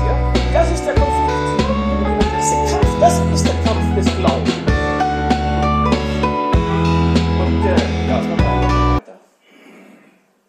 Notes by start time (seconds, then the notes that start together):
Already playing: B1 F#3 B3 D4 F#4 B4
0.34 F#3 B3 D4 F#4, snare, ride
0.96 D2 D3 A3 D4 F#4 A4, kick, ride
1.28 B4, ride
1.58 C#2 A3 D4 F#4 C#5, snare, ride
1.90 A3 D4 F#4
2.05 G#4
2.20 D2 D3 A3 D4 F#4 A4, snare, ride
2.51 A3 D4 F#4
2.65 G#4
2.82 E2 B2 E3 G#3 B3 E4 G#4 B4, kick, ride
3.44 E3 G#3 B3 G#4, snare
3.65 snare
3.75 E3 G#3 B3 G#4 G#5
3.91 F#5
4.06 E3 G#3 B3 G#4 E5, snare
4.27 snare
4.48 snare
4.67 D2 D3 A3 D4 F#4 A4 D5, kick, ride
5.00 F#5, ride
5.30 D3 A3 D4 F#4 F#5, snare, ride
5.62 D5
5.85 B4
5.91 D3 A3 D4 F#4 A4 C#5, snare, ride
6.23 A3 D4 F#4 B4
6.52 E2 B2 E3 G#3 B3 E4 F#4 G#4 B4, kick, ride
6.78 G#4
6.85 ride
7.14 E3 G#3 B3 G#4, snare, ride
7.46 E3 G#3 B3 G#4 B5
7.62 A5
7.76 E3 G#3 B3 G#4 G#5, snare, ride
8.07 E3 G#3 B3 G#4 F#5
8.39 B1 B2 F#3 B3 D4 F#4 G#4 B4, kick, ride
8.62 F#4 C#5
8.69 D5, ride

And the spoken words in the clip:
ihr? Das ist der Konflikt, in dem wir stehen. Das ist der Kampf, das ist der Kampf des Glaubens. Und äh, ja, jetzt machen wir einfach mal weiter.